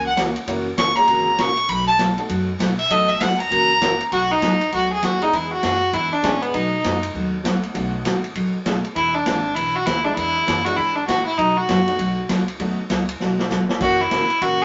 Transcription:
Already playing: C#2
0.07 F#5
0.17 C#3 E3 A#3 C#4 E4 F#4 A#4, kick, snare, hi-hat pedal, ride
0.36 ride
0.47 F#1 C#3 E3 A#3 C#4 E4 F#4 A#4, kick, ride
0.77 F#1 C#3 E3 A#3 C#4 F#4 C#6, kick, snare, hi-hat pedal, ride
0.96 A#3 C#4 E4 F#4 G#4 A#5, ride
1.08 G#1 C#3 E3 A#3 C#4 F#4, kick, ride
1.38 A#1 C#3 E3 A#3 C#4 F#4 C#6, kick, snare, hi-hat pedal, ride
1.57 ride
1.68 B1 B2 F#3 A3 D#4 F#4 B5, kick, ride
1.87 A5
1.98 B2 F#3 A3 D#4 F#4, kick, snare, hi-hat pedal, ride
2.17 A3 B3 D#4 F#4 A4, ride
2.29 F#2 B2 F#3 A3 D#4 F#4, kick, ride
2.59 B1 B2 F#3 A3 D#4 F#4, kick, snare, hi-hat pedal, ride
2.79 E5, ride
2.90 A1 B2 F#3 A3 B3 D#4 F#4 A4 D#5, kick, ride
3.09 E5
3.20 G#1 B2 F#3 A3 D#4 F#4 F#5, kick, snare, hi-hat pedal, ride
3.40 A#5, ride
3.50 F#1 C#3 E3 A#3 C#4 F#4, kick, ride
3.81 C#3 E3 A#3 C#4 E4 F#4 A#4, kick, snare, hi-hat pedal, ride
4.01 ride
4.12 B1 B2 F#3 A3 D#4 F#4, kick, ride
4.32 D#4
4.42 A1 B2 F#3 A3 D#4 F#4, kick, snare, hi-hat pedal, ride
4.61 ride
4.72 C#2 B2 F#3 A3 D#4 F#4, kick, ride
4.93 G#4
5.02 D#2 B2 F#3 A3 D#4 F#4, kick, snare, hi-hat pedal, ride
5.21 G#3 B3 D4 D#4 E4 G#4, ride
5.33 E2 E3 B3 D4 E4 G#4, kick, ride
5.53 F#4
5.63 F#2 E3 B3 D4 G#4, kick, snare, hi-hat pedal, ride
5.93 G#2 E3 B3 D4 E4 G#4, kick, ride
6.13 D4, muted upright bass stroke
6.23 A2 E3 G#3 B3 C#4 D4 E4 G#4, kick, snare, hi-hat pedal, ride
6.42 B3, ride
6.54 B2 F#3 A3 D#4 F#4, kick, ride
6.84 F#2 B2 F#3 A3 D#4 F#4, kick, snare, hi-hat pedal, ride
7.03 ride
7.15 D#2 B2 F#3 A3 D#4 F#4, kick
7.43 C#2 B2 F#3 A3 B3 D#4 F#4, kick, snare, hi-hat pedal, ride
7.63 ride
7.74 B1 B2 F#3 A3 B3 D#4 F#4, kick, ride
8.05 G#1 B2 F#3 A3 D#4 F#4, kick, snare, hi-hat pedal, ride
8.24 ride
8.35 A1 B2 F#3 A3 D#4 F#4, kick, ride
8.54 muted upright bass stroke
8.65 B1 B2 F#3 A3 B3 D#4 F#4 G#4, kick, snare, hi-hat pedal, ride
8.85 muted upright bass stroke, ride
8.96 E1 E3 B3 D4 E4 G#4, kick, ride
9.15 D4
9.26 G#1 E3 B3 D4 G#4, kick, snare, hi-hat pedal, ride
9.55 B1 E3 B3 D4 E4 G#4, kick, ride
9.75 F#4
9.86 D2 E3 B3 D4 E4 G#4, kick, snare, hi-hat pedal, ride
10.04 E3 G#3 B3 D4 E4
10.15 E2 E3 B3 D4 E4 G#4, kick, ride
10.47 F#2 E3 B3 D4 G#4, kick, snare, hi-hat pedal, ride
10.65 E3 G#3 B3 D4 E4 F#4, ride
10.76 G#2 E3 B3 D4 E4 G#4, kick
10.95 D4
11.07 A2 E3 B3 D4 F#4 G#4, kick, snare, hi-hat pedal, ride
11.26 E4
11.37 B2 F#3 A3 D#4 F#4, kick, ride
11.57 F#4
11.68 F#2 B2 F#3 A3 D#4 F#4, kick, snare, hi-hat pedal, ride
11.87 F#3 A3 B3 D#4 F#4, ride
11.98 B1 B2 F#3 A3 D#4 F#4, kick, ride
12.29 C#2 B2 F#3 A3 D#4 F#4, kick, snare, hi-hat pedal, ride
12.48 ride
12.60 D#2 B2 F#3 A3 B3 D#4 F#4, kick, ride
12.79 muted upright bass stroke
12.89 C#2 B2 F#3 A3 D#4 F#4, kick, snare, hi-hat pedal, ride
13.09 ride
13.20 B1 B2 F#3 A3 D#4 F#4, snare
13.39 snare
13.50 G#1 B2 F#3 A3 D#4 F#4, snare, hi-hat pedal
13.69 snare
13.80 F#1 C#3 E3 F#3 A#3 C#4 E4 F#4, kick, crash
14.01 E4
14.11 G#1 C#3 E3 A#3 C#4 F#4, kick, snare, hi-hat pedal, ride
14.30 muted upright bass stroke, ride
14.41 A#1 C#3 E3 A#3 C#4 F#4, kick, ride

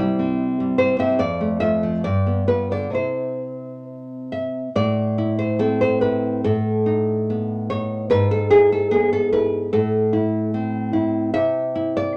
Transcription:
Already playing: C3 D5
0.00 G3 E4
0.19 C4
0.60 G3
0.78 G3 E4 C5
0.99 C4 E5
1.19 F2 D5
1.41 A3
1.60 A3 F4 E5
1.83 F3
2.04 G2 D5
2.27 B3
2.47 B3 F4 B4
2.71 D3 D5
2.90 C3 C4 E4
2.95 C5
4.32 E5
4.75 A2 D5
5.18 E4
5.39 C5
5.59 C4 A4
5.81 C5
6.01 E4 B4
6.44 A2 A4
6.86 D#4
7.30 B3
7.70 D#4 C#5
8.10 G#2 B4
8.31 A4
8.50 E4 G#4
8.72 A4
8.91 B3 G#4
9.13 A4
9.33 E4 B4
9.73 A2 A4
10.13 E4
10.54 C4
10.93 E4
11.34 C3 E5
11.75 E4
11.97 D5

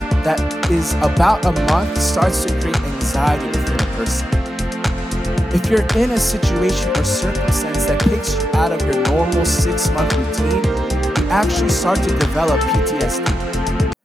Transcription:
Already playing: D4
0.11 D2 F3 A3 D4 F4 D5, kick, closed hi-hat
0.24 closed hi-hat
0.38 D2, closed hi-hat
0.51 closed hi-hat
0.64 D2, kick, clap, closed hi-hat
0.77 closed hi-hat
0.90 D2, closed hi-hat
1.03 D2, closed hi-hat
1.17 A1, kick, closed hi-hat
1.30 closed hi-hat
1.43 A1, kick, closed hi-hat
1.56 A1 A3 D4 F4 D5, closed hi-hat
1.69 D2, kick, clap, closed hi-hat
1.82 closed hi-hat
1.96 D2 A3 D4 F4 D5, closed hi-hat
2.09 closed hi-hat
2.22 C2 D#3 A#3 C4 D#4 G4 C5, kick, closed hi-hat
2.35 closed hi-hat
2.48 C2, closed hi-hat
2.61 closed hi-hat
2.75 G1, kick, clap, closed hi-hat
2.88 closed hi-hat
3.01 C2, closed hi-hat
3.14 C2, closed hi-hat
3.27 C2 A#3 D#4 G4 C5, kick, closed hi-hat
3.40 closed hi-hat
3.54 C2, closed hi-hat
3.67 C2, closed hi-hat
3.80 G1, kick, clap, closed hi-hat
3.93 closed hi-hat
4.06 C2, closed hi-hat
4.19 closed hi-hat
4.32 F1 F3 A3 C4 F4 C5, kick, closed hi-hat
4.46 closed hi-hat
4.59 F1, closed hi-hat
4.72 closed hi-hat
4.85 F1, kick, clap, closed hi-hat
4.98 closed hi-hat
5.11 F1, closed hi-hat
5.24 F1, closed hi-hat
5.38 C2, kick, closed hi-hat
5.51 closed hi-hat
5.64 C2, kick, closed hi-hat
5.77 C2, closed hi-hat
5.90 F1, kick, clap, closed hi-hat
6.04 closed hi-hat
6.17 F1 A3 C4 F4 C5, closed hi-hat
6.30 closed hi-hat
6.43 G1 G3 A#3 D4 G4 A#4 D5, kick, closed hi-hat
6.56 closed hi-hat
6.69 G1 C5, closed hi-hat
6.83 closed hi-hat
6.96 G2, kick, clap, closed hi-hat
7.09 closed hi-hat
7.22 G1, closed hi-hat
7.35 G1, closed hi-hat
7.48 G1 A#3 D4 G4 D5, kick, closed hi-hat
7.61 closed hi-hat
7.74 G1, closed hi-hat
7.88 G1, closed hi-hat
8.01 D2 A#4, kick, clap, closed hi-hat
8.14 closed hi-hat
8.27 G1 A4, closed hi-hat
8.40 closed hi-hat
8.53 D2 F3 A3 D4 F4 D5, kick, closed hi-hat
8.66 closed hi-hat
8.80 D2 G4, closed hi-hat
8.93 closed hi-hat
9.06 D2 F4, kick, clap, closed hi-hat
9.19 closed hi-hat
9.32 D2, closed hi-hat
9.45 D2, closed hi-hat
9.59 A1 A4, kick, closed hi-hat
9.72 closed hi-hat
9.85 A1, kick, closed hi-hat
9.98 A1 A3 D4 F4 D5, closed hi-hat
10.11 D2, kick, clap, closed hi-hat
10.24 closed hi-hat
10.38 D2 A3 D4 F4 A#4 D5, closed hi-hat
10.51 closed hi-hat
10.64 C2 D#3 A#3 C4 D#4 G4 C5, kick, closed hi-hat
10.77 closed hi-hat
10.90 C2 G4, closed hi-hat
11.03 closed hi-hat
11.16 G1 D4, kick, clap, closed hi-hat
11.30 closed hi-hat
11.43 C2 F4, closed hi-hat
11.56 C2, closed hi-hat
11.69 C2 A#3 D#4 G4 C5, kick, closed hi-hat
11.82 closed hi-hat
11.95 C2, closed hi-hat
12.09 C2, closed hi-hat
12.22 G1, kick, clap, closed hi-hat
12.35 closed hi-hat
12.48 C2 A4, closed hi-hat
12.61 closed hi-hat
12.74 F1 F3 A3 C4 F4 C5, kick, closed hi-hat
12.88 closed hi-hat
13.00 F1 F4, closed hi-hat
13.14 closed hi-hat
13.27 F1, kick, clap, closed hi-hat
13.40 closed hi-hat
13.53 F1 A4, closed hi-hat
13.66 F1, closed hi-hat
13.80 C2, kick, closed hi-hat

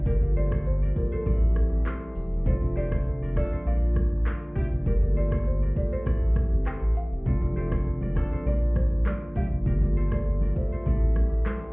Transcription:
Already playing: D3 F4
0.05 G1 F3 G3 A#3 F4 G4 A4 A#4 D5, kick, shaker
0.21 A#3 F4 G4 A4 F5, shaker
0.37 A4 C5 D5, shaker
0.52 A4 C5, kick, cross-stick, shaker
0.66 C5, shaker
0.82 A#4 D5, shaker
0.95 A#3 F4 G4 A4 A#4 D5, kick, shaker
1.12 A4 C5, shaker
1.25 A1 E3 C4 E4 G4 A4 D5, kick, shaker
1.34 E5
1.42 shaker
1.56 cross-stick, shaker
1.72 A1, shaker
1.86 A4 C5, cross-stick, clap, shaker
2.02 shaker
2.15 E1, open hi-hat, shaker
2.33 shaker
2.45 F1 D3 F3 C4 D4 F4 A4 C5 D5, kick, shaker
2.60 C4 D4 F4 A4 E5, shaker
2.76 C4 E4 G4 A4 C5 D5, shaker
2.92 A4 C5, kick, cross-stick, shaker
3.06 shaker
3.22 A#4 D5, shaker
3.35 C4 D4 F4 A4 D5, kick, cross-stick, shaker
3.52 A4 C5, shaker
3.65 A#1 F3 A#3 D4 F4 A#4 D5 F5, shaker
3.82 shaker
3.96 kick, cross-stick, shaker
4.12 A1, shaker
4.26 F4 A#4, cross-stick, clap, shaker
4.42 shaker
4.55 F1 C4 E4 G4, kick, open hi-hat, shaker
4.73 shaker
4.85 G1 G3 A#3 F4 G4 A4 A#4 D5, kick, shaker
5.01 A3 F4 G4 A4 D5, shaker
5.07 A#3
5.17 A4 C5 D5, shaker
5.32 A4 C5, kick, cross-stick, shaker
5.46 C5, shaker
5.62 A#4 D5, shaker
5.75 A#3 F4 G4 A4 C5 D5, kick, open hi-hat, shaker
5.92 A4 C5, shaker
6.05 A1 E3 C4 E4 G4 A4 D5 E5, kick, cross-stick, shaker
6.22 A1, shaker
6.36 kick, cross-stick, shaker
6.52 G1, shaker
6.66 A4 C5 G5, cross-stick, clap, shaker
6.82 A1, shaker
6.95 F5, open hi-hat, shaker
7.12 E1, shaker
7.25 F1 D3 F3 C4 D4 F4 A4 D5, kick, low conga, shaker
7.40 C4 D4 F4 A4 D5, high conga, shaker
7.56 C4 E4 G4 A4 C5, shaker
7.72 A4 C5, kick, cross-stick, shaker
7.86 shaker
8.01 A#4 D5, high conga, shaker
8.15 C4 D4 F4 A4 D5, kick, cross-stick, shaker
8.32 A4 C5, shaker
8.45 A#1 A#3 D4 F4 A#4 D5, low conga, shaker
8.62 shaker
8.76 C5, kick, cross-stick, high conga, shaker
8.92 A1, shaker
9.06 F4 A#4 D5, cross-stick, clap, high conga, shaker
9.22 shaker
9.35 F1 C4 E4 G4 F5, kick, open hi-hat, high conga, shaker
9.53 shaker
9.65 G1 D3 G3 A#3 F4 G4 A4 A#4 D5, kick, low conga, shaker
9.81 A#3 F4 G4 A4 D5, high conga, shaker
9.97 A4 C5, shaker
10.12 A4 C5 D5, kick, cross-stick, shaker
10.26 shaker
10.41 A#4 D5, high conga, shaker
10.55 A#3 F4 G4 A4 C5 E5, kick, shaker
10.72 A4 C5, shaker
10.85 A1 E3 C4 E4 G4 A4 D5 E5, kick, low conga, shaker
11.02 shaker
11.16 cross-stick, high conga, shaker
11.32 A1, shaker
11.46 A4 C5, cross-stick, clap, high conga, shaker
11.62 shaker

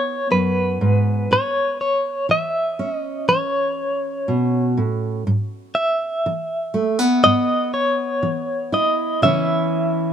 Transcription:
Already playing: B2 B3 E4 C#5
0.31 F#2 B4
0.81 G#2
1.31 A2 C#5
1.81 C#5
2.29 E3 E5
2.79 C#4
2.94 D#5
3.28 E3 C#5
4.28 B2
4.77 A2
5.27 G#2
5.75 E5
6.26 E3
6.74 A3
6.99 B3
7.24 G#2 D#5
7.74 C#5
8.23 E3
8.72 E4 D#5
9.22 C#3 E3 C#4 E4 E5

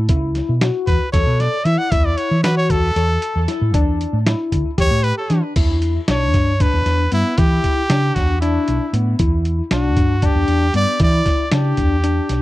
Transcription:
Already playing: A2
0.09 C#2 E4, kick, closed hi-hat
0.35 snare, closed hi-hat
0.49 B2
0.61 F#4, snare, closed hi-hat
0.86 E2 B4, kick, closed hi-hat
1.12 E2 A4 C#5, kick, snare, closed hi-hat
1.27 B2
1.40 D5, snare, closed hi-hat
1.65 E3 E4 E5, closed hi-hat
1.78 F#5
1.91 E2 E4 E5, kick, closed hi-hat
2.05 D5
2.17 C#5, closed hi-hat
2.31 E3
2.44 F#4 B4, snare, closed hi-hat
2.57 C#5
2.70 E2 A4, kick, closed hi-hat
2.96 E2 A4, closed hi-hat
3.22 closed hi-hat
3.36 E2
3.48 E4, snare, closed hi-hat
3.61 A2
3.74 E2 D4, kick, closed hi-hat
4.01 closed hi-hat
4.13 A2
4.26 E4, snare, closed hi-hat
4.52 D2, kick, closed hi-hat
4.78 E2 G4 C#5, kick, snare, closed hi-hat
4.91 A2
5.04 B4, closed hi-hat
5.18 A4
5.30 E3 D4, snare, closed hi-hat
5.56 E2 E4, kick, closed hi-hat, crash
5.82 closed hi-hat
6.08 B1 D4 C#5, snare, closed hi-hat
6.34 G2, kick, snare, closed hi-hat
6.60 D4 B4, kick, closed hi-hat
6.73 E2
6.86 E2, snare, closed hi-hat
7.12 G2 B3 E4, closed hi-hat
7.38 E3 E4 G4, kick, closed hi-hat
7.64 kick, closed hi-hat
7.90 C#3 D4, snare, closed hi-hat
8.15 E2 F#4, kick, snare, closed hi-hat
8.41 D4 E4, closed hi-hat
8.68 B1, closed hi-hat
8.93 A2 B3, closed hi-hat
9.19 E2 E4, kick, closed hi-hat
9.45 closed hi-hat
9.71 B1 D4 F#4, snare, closed hi-hat
9.97 G2, kick, closed hi-hat
10.22 D4 G4, kick, closed hi-hat
10.35 E2
10.48 E2, closed hi-hat
10.74 G2 B3 D5, closed hi-hat
11.00 E3 E4 D5, kick, closed hi-hat
11.26 kick, snare, closed hi-hat
11.51 C#3 D4 G4, snare, closed hi-hat
11.77 E2, kick, closed hi-hat
12.04 D4, closed hi-hat
12.29 B1, snare, closed hi-hat

